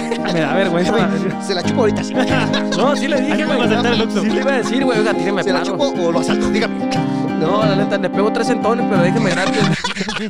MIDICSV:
0, 0, Header, 1, 2, 480
1, 0, Start_track
1, 0, Tempo, 662983
1, 1197, Time_signature, 4, 2, 24, 8
1, 7058, End_track
2, 0, Start_track
2, 0, Title_t, "Steel-string acoustic guitar"
2, 0, Program_c, 0, 25
2, 0, Note_on_c, 0, 58, 43
2, 0, Note_on_c, 0, 63, 43
2, 0, Note_on_c, 0, 67, 47
2, 116, Note_off_c, 0, 67, 0
2, 124, Note_off_c, 0, 63, 0
2, 125, Note_on_c, 0, 67, 43
2, 132, Note_off_c, 0, 58, 0
2, 132, Note_on_c, 0, 63, 43
2, 141, Note_on_c, 0, 58, 44
2, 357, Note_off_c, 0, 67, 0
2, 365, Note_on_c, 0, 67, 49
2, 366, Note_off_c, 0, 63, 0
2, 374, Note_on_c, 0, 63, 47
2, 375, Note_off_c, 0, 58, 0
2, 385, Note_on_c, 0, 58, 42
2, 472, Note_on_c, 0, 55, 56
2, 474, Note_off_c, 0, 58, 0
2, 476, Note_off_c, 0, 67, 0
2, 477, Note_off_c, 0, 63, 0
2, 483, Note_on_c, 0, 58, 55
2, 486, Note_on_c, 0, 63, 55
2, 490, Note_on_c, 0, 67, 57
2, 597, Note_off_c, 0, 67, 0
2, 605, Note_off_c, 0, 63, 0
2, 606, Note_on_c, 0, 67, 56
2, 607, Note_off_c, 0, 55, 0
2, 612, Note_off_c, 0, 58, 0
2, 614, Note_on_c, 0, 63, 51
2, 622, Note_on_c, 0, 58, 42
2, 706, Note_off_c, 0, 58, 0
2, 707, Note_off_c, 0, 63, 0
2, 708, Note_on_c, 0, 51, 72
2, 710, Note_off_c, 0, 67, 0
2, 710, Note_on_c, 0, 55, 80
2, 715, Note_on_c, 0, 58, 79
2, 715, Note_on_c, 0, 63, 76
2, 719, Note_on_c, 0, 67, 77
2, 935, Note_off_c, 0, 55, 0
2, 942, Note_off_c, 0, 58, 0
2, 944, Note_on_c, 0, 55, 50
2, 946, Note_off_c, 0, 63, 0
2, 951, Note_on_c, 0, 58, 51
2, 952, Note_off_c, 0, 67, 0
2, 953, Note_off_c, 0, 51, 0
2, 954, Note_on_c, 0, 63, 59
2, 961, Note_on_c, 0, 67, 63
2, 1179, Note_on_c, 0, 44, 69
2, 1182, Note_off_c, 0, 55, 0
2, 1182, Note_off_c, 0, 63, 0
2, 1183, Note_on_c, 0, 51, 69
2, 1185, Note_off_c, 0, 58, 0
2, 1185, Note_on_c, 0, 56, 71
2, 1188, Note_on_c, 0, 60, 78
2, 1189, Note_off_c, 0, 67, 0
2, 1191, Note_on_c, 0, 63, 79
2, 1192, Note_on_c, 0, 68, 72
2, 1406, Note_off_c, 0, 56, 0
2, 1411, Note_off_c, 0, 60, 0
2, 1415, Note_on_c, 0, 56, 54
2, 1419, Note_off_c, 0, 63, 0
2, 1420, Note_on_c, 0, 60, 60
2, 1422, Note_off_c, 0, 68, 0
2, 1428, Note_off_c, 0, 44, 0
2, 1428, Note_on_c, 0, 63, 62
2, 1430, Note_off_c, 0, 51, 0
2, 1431, Note_on_c, 0, 68, 60
2, 1541, Note_off_c, 0, 68, 0
2, 1546, Note_off_c, 0, 63, 0
2, 1550, Note_on_c, 0, 68, 57
2, 1552, Note_off_c, 0, 60, 0
2, 1554, Note_on_c, 0, 63, 51
2, 1557, Note_off_c, 0, 56, 0
2, 1561, Note_on_c, 0, 60, 44
2, 1565, Note_on_c, 0, 56, 41
2, 1650, Note_off_c, 0, 56, 0
2, 1652, Note_off_c, 0, 60, 0
2, 1652, Note_on_c, 0, 44, 70
2, 1655, Note_off_c, 0, 63, 0
2, 1656, Note_off_c, 0, 68, 0
2, 1656, Note_on_c, 0, 51, 83
2, 1659, Note_on_c, 0, 56, 87
2, 1661, Note_on_c, 0, 60, 80
2, 1664, Note_on_c, 0, 63, 90
2, 1665, Note_on_c, 0, 68, 86
2, 1780, Note_off_c, 0, 68, 0
2, 1787, Note_off_c, 0, 63, 0
2, 1789, Note_on_c, 0, 68, 42
2, 1793, Note_off_c, 0, 60, 0
2, 1796, Note_on_c, 0, 63, 41
2, 1797, Note_off_c, 0, 44, 0
2, 1798, Note_off_c, 0, 56, 0
2, 1799, Note_off_c, 0, 51, 0
2, 1802, Note_on_c, 0, 60, 45
2, 1807, Note_on_c, 0, 56, 40
2, 2026, Note_off_c, 0, 68, 0
2, 2034, Note_off_c, 0, 63, 0
2, 2035, Note_on_c, 0, 68, 53
2, 2038, Note_off_c, 0, 60, 0
2, 2042, Note_off_c, 0, 56, 0
2, 2043, Note_on_c, 0, 63, 45
2, 2047, Note_on_c, 0, 60, 46
2, 2051, Note_on_c, 0, 56, 40
2, 2266, Note_off_c, 0, 68, 0
2, 2270, Note_off_c, 0, 63, 0
2, 2275, Note_on_c, 0, 68, 52
2, 2278, Note_off_c, 0, 60, 0
2, 2278, Note_on_c, 0, 63, 50
2, 2284, Note_off_c, 0, 56, 0
2, 2286, Note_on_c, 0, 60, 44
2, 2293, Note_on_c, 0, 56, 42
2, 2368, Note_off_c, 0, 56, 0
2, 2375, Note_off_c, 0, 60, 0
2, 2377, Note_on_c, 0, 56, 53
2, 2382, Note_off_c, 0, 63, 0
2, 2383, Note_on_c, 0, 60, 50
2, 2385, Note_off_c, 0, 68, 0
2, 2391, Note_on_c, 0, 63, 58
2, 2394, Note_on_c, 0, 68, 55
2, 2501, Note_off_c, 0, 68, 0
2, 2505, Note_off_c, 0, 63, 0
2, 2510, Note_on_c, 0, 68, 59
2, 2511, Note_off_c, 0, 60, 0
2, 2514, Note_on_c, 0, 63, 49
2, 2519, Note_off_c, 0, 56, 0
2, 2519, Note_on_c, 0, 60, 47
2, 2528, Note_on_c, 0, 56, 47
2, 2616, Note_off_c, 0, 56, 0
2, 2618, Note_on_c, 0, 44, 77
2, 2619, Note_off_c, 0, 60, 0
2, 2621, Note_off_c, 0, 68, 0
2, 2622, Note_off_c, 0, 63, 0
2, 2622, Note_on_c, 0, 51, 68
2, 2625, Note_on_c, 0, 56, 75
2, 2627, Note_on_c, 0, 60, 79
2, 2629, Note_on_c, 0, 68, 90
2, 2631, Note_on_c, 0, 63, 75
2, 2852, Note_off_c, 0, 56, 0
2, 2861, Note_off_c, 0, 60, 0
2, 2861, Note_on_c, 0, 56, 59
2, 2867, Note_off_c, 0, 44, 0
2, 2867, Note_off_c, 0, 63, 0
2, 2868, Note_off_c, 0, 68, 0
2, 2870, Note_off_c, 0, 51, 0
2, 2870, Note_on_c, 0, 60, 57
2, 2876, Note_on_c, 0, 63, 61
2, 2877, Note_on_c, 0, 68, 67
2, 3095, Note_off_c, 0, 56, 0
2, 3097, Note_off_c, 0, 60, 0
2, 3103, Note_on_c, 0, 56, 70
2, 3105, Note_on_c, 0, 60, 70
2, 3106, Note_off_c, 0, 68, 0
2, 3109, Note_off_c, 0, 63, 0
2, 3112, Note_on_c, 0, 65, 71
2, 3114, Note_on_c, 0, 68, 79
2, 3336, Note_off_c, 0, 56, 0
2, 3342, Note_off_c, 0, 60, 0
2, 3344, Note_on_c, 0, 56, 56
2, 3347, Note_off_c, 0, 65, 0
2, 3350, Note_on_c, 0, 60, 60
2, 3353, Note_off_c, 0, 68, 0
2, 3356, Note_on_c, 0, 65, 60
2, 3362, Note_on_c, 0, 68, 67
2, 3468, Note_off_c, 0, 68, 0
2, 3476, Note_off_c, 0, 65, 0
2, 3477, Note_on_c, 0, 68, 51
2, 3483, Note_off_c, 0, 56, 0
2, 3485, Note_on_c, 0, 65, 49
2, 3486, Note_off_c, 0, 60, 0
2, 3494, Note_on_c, 0, 60, 44
2, 3574, Note_off_c, 0, 60, 0
2, 3578, Note_on_c, 0, 56, 71
2, 3579, Note_off_c, 0, 65, 0
2, 3582, Note_off_c, 0, 68, 0
2, 3583, Note_on_c, 0, 60, 80
2, 3588, Note_on_c, 0, 65, 81
2, 3591, Note_on_c, 0, 68, 81
2, 3706, Note_off_c, 0, 68, 0
2, 3714, Note_on_c, 0, 68, 52
2, 3717, Note_off_c, 0, 65, 0
2, 3720, Note_off_c, 0, 56, 0
2, 3722, Note_off_c, 0, 60, 0
2, 3726, Note_on_c, 0, 65, 49
2, 3733, Note_on_c, 0, 60, 39
2, 3945, Note_off_c, 0, 68, 0
2, 3954, Note_on_c, 0, 68, 50
2, 3956, Note_off_c, 0, 65, 0
2, 3964, Note_off_c, 0, 60, 0
2, 3964, Note_on_c, 0, 65, 43
2, 3973, Note_on_c, 0, 60, 44
2, 4188, Note_off_c, 0, 68, 0
2, 4197, Note_off_c, 0, 65, 0
2, 4197, Note_on_c, 0, 68, 52
2, 4203, Note_off_c, 0, 60, 0
2, 4206, Note_on_c, 0, 65, 48
2, 4212, Note_on_c, 0, 60, 46
2, 4301, Note_off_c, 0, 60, 0
2, 4304, Note_on_c, 0, 56, 52
2, 4306, Note_off_c, 0, 65, 0
2, 4310, Note_on_c, 0, 60, 59
2, 4311, Note_off_c, 0, 68, 0
2, 4315, Note_on_c, 0, 65, 61
2, 4319, Note_on_c, 0, 68, 59
2, 4427, Note_off_c, 0, 68, 0
2, 4435, Note_off_c, 0, 65, 0
2, 4435, Note_on_c, 0, 68, 54
2, 4443, Note_off_c, 0, 56, 0
2, 4444, Note_on_c, 0, 65, 49
2, 4446, Note_off_c, 0, 60, 0
2, 4455, Note_on_c, 0, 60, 50
2, 4542, Note_off_c, 0, 60, 0
2, 4546, Note_on_c, 0, 56, 77
2, 4548, Note_off_c, 0, 65, 0
2, 4549, Note_off_c, 0, 68, 0
2, 4551, Note_on_c, 0, 60, 75
2, 4556, Note_on_c, 0, 65, 79
2, 4558, Note_on_c, 0, 68, 85
2, 4782, Note_off_c, 0, 56, 0
2, 4783, Note_off_c, 0, 60, 0
2, 4785, Note_on_c, 0, 55, 57
2, 4792, Note_on_c, 0, 60, 55
2, 4794, Note_off_c, 0, 65, 0
2, 4797, Note_on_c, 0, 62, 60
2, 4798, Note_off_c, 0, 68, 0
2, 4802, Note_on_c, 0, 67, 58
2, 4913, Note_off_c, 0, 67, 0
2, 4920, Note_off_c, 0, 62, 0
2, 4922, Note_on_c, 0, 67, 46
2, 4924, Note_off_c, 0, 55, 0
2, 4927, Note_off_c, 0, 60, 0
2, 4929, Note_on_c, 0, 62, 45
2, 4934, Note_on_c, 0, 60, 43
2, 4941, Note_on_c, 0, 55, 42
2, 5026, Note_off_c, 0, 60, 0
2, 5027, Note_off_c, 0, 55, 0
2, 5027, Note_on_c, 0, 48, 75
2, 5031, Note_off_c, 0, 62, 0
2, 5031, Note_off_c, 0, 67, 0
2, 5033, Note_on_c, 0, 51, 70
2, 5035, Note_on_c, 0, 60, 75
2, 5036, Note_on_c, 0, 55, 67
2, 5039, Note_on_c, 0, 67, 81
2, 5040, Note_on_c, 0, 62, 78
2, 5260, Note_off_c, 0, 55, 0
2, 5262, Note_off_c, 0, 60, 0
2, 5269, Note_on_c, 0, 55, 56
2, 5270, Note_off_c, 0, 62, 0
2, 5271, Note_on_c, 0, 60, 58
2, 5273, Note_off_c, 0, 48, 0
2, 5275, Note_off_c, 0, 67, 0
2, 5276, Note_off_c, 0, 51, 0
2, 5278, Note_on_c, 0, 62, 58
2, 5284, Note_on_c, 0, 67, 64
2, 5395, Note_off_c, 0, 67, 0
2, 5400, Note_off_c, 0, 62, 0
2, 5404, Note_on_c, 0, 67, 53
2, 5405, Note_off_c, 0, 60, 0
2, 5406, Note_off_c, 0, 55, 0
2, 5409, Note_on_c, 0, 62, 49
2, 5413, Note_on_c, 0, 60, 43
2, 5421, Note_on_c, 0, 55, 46
2, 5506, Note_off_c, 0, 55, 0
2, 5509, Note_off_c, 0, 60, 0
2, 5510, Note_off_c, 0, 62, 0
2, 5511, Note_off_c, 0, 67, 0
2, 5511, Note_on_c, 0, 48, 74
2, 5512, Note_on_c, 0, 51, 82
2, 5515, Note_on_c, 0, 55, 83
2, 5518, Note_on_c, 0, 60, 84
2, 5519, Note_on_c, 0, 62, 88
2, 5520, Note_on_c, 0, 67, 79
2, 5639, Note_off_c, 0, 67, 0
2, 5643, Note_off_c, 0, 62, 0
2, 5647, Note_off_c, 0, 48, 0
2, 5647, Note_off_c, 0, 51, 0
2, 5648, Note_on_c, 0, 67, 50
2, 5649, Note_off_c, 0, 55, 0
2, 5651, Note_off_c, 0, 60, 0
2, 5651, Note_on_c, 0, 62, 47
2, 5658, Note_on_c, 0, 60, 40
2, 5661, Note_on_c, 0, 55, 38
2, 5878, Note_off_c, 0, 67, 0
2, 5886, Note_off_c, 0, 62, 0
2, 5887, Note_on_c, 0, 67, 49
2, 5893, Note_off_c, 0, 60, 0
2, 5895, Note_on_c, 0, 62, 44
2, 5896, Note_off_c, 0, 55, 0
2, 5902, Note_on_c, 0, 60, 41
2, 5905, Note_on_c, 0, 55, 41
2, 6114, Note_off_c, 0, 67, 0
2, 6121, Note_off_c, 0, 62, 0
2, 6123, Note_on_c, 0, 67, 50
2, 6126, Note_off_c, 0, 60, 0
2, 6130, Note_off_c, 0, 55, 0
2, 6130, Note_on_c, 0, 62, 47
2, 6135, Note_on_c, 0, 60, 44
2, 6139, Note_on_c, 0, 55, 42
2, 6227, Note_off_c, 0, 55, 0
2, 6234, Note_off_c, 0, 60, 0
2, 6235, Note_off_c, 0, 67, 0
2, 6235, Note_on_c, 0, 55, 53
2, 6239, Note_off_c, 0, 62, 0
2, 6243, Note_on_c, 0, 60, 50
2, 6249, Note_on_c, 0, 62, 55
2, 6251, Note_on_c, 0, 67, 58
2, 6361, Note_off_c, 0, 67, 0
2, 6365, Note_off_c, 0, 62, 0
2, 6370, Note_off_c, 0, 55, 0
2, 6370, Note_on_c, 0, 67, 55
2, 6372, Note_off_c, 0, 60, 0
2, 6374, Note_on_c, 0, 62, 53
2, 6380, Note_on_c, 0, 60, 45
2, 6387, Note_on_c, 0, 55, 46
2, 6474, Note_off_c, 0, 55, 0
2, 6474, Note_on_c, 0, 48, 71
2, 6476, Note_off_c, 0, 60, 0
2, 6476, Note_off_c, 0, 62, 0
2, 6476, Note_off_c, 0, 67, 0
2, 6480, Note_on_c, 0, 51, 71
2, 6482, Note_on_c, 0, 55, 76
2, 6484, Note_on_c, 0, 60, 77
2, 6485, Note_on_c, 0, 62, 79
2, 6485, Note_on_c, 0, 67, 83
2, 6707, Note_off_c, 0, 55, 0
2, 6711, Note_off_c, 0, 60, 0
2, 6715, Note_on_c, 0, 55, 52
2, 6717, Note_off_c, 0, 48, 0
2, 6720, Note_off_c, 0, 62, 0
2, 6720, Note_on_c, 0, 60, 55
2, 6721, Note_off_c, 0, 51, 0
2, 6723, Note_off_c, 0, 67, 0
2, 6729, Note_on_c, 0, 62, 55
2, 6733, Note_on_c, 0, 67, 64
2, 6834, Note_off_c, 0, 67, 0
2, 6841, Note_off_c, 0, 62, 0
2, 6842, Note_on_c, 0, 67, 44
2, 6843, Note_off_c, 0, 60, 0
2, 6848, Note_off_c, 0, 55, 0
2, 6849, Note_on_c, 0, 62, 47
2, 6852, Note_on_c, 0, 60, 46
2, 6856, Note_on_c, 0, 55, 37
2, 6947, Note_off_c, 0, 55, 0
2, 6950, Note_on_c, 0, 51, 70
2, 6954, Note_off_c, 0, 60, 0
2, 6956, Note_off_c, 0, 67, 0
2, 6956, Note_on_c, 0, 55, 77
2, 6957, Note_on_c, 0, 58, 62
2, 6959, Note_off_c, 0, 62, 0
2, 6962, Note_on_c, 0, 63, 78
2, 6965, Note_on_c, 0, 67, 74
2, 7058, Note_off_c, 0, 51, 0
2, 7058, Note_off_c, 0, 55, 0
2, 7058, Note_off_c, 0, 58, 0
2, 7058, Note_off_c, 0, 63, 0
2, 7058, Note_off_c, 0, 67, 0
2, 7058, End_track
0, 0, End_of_file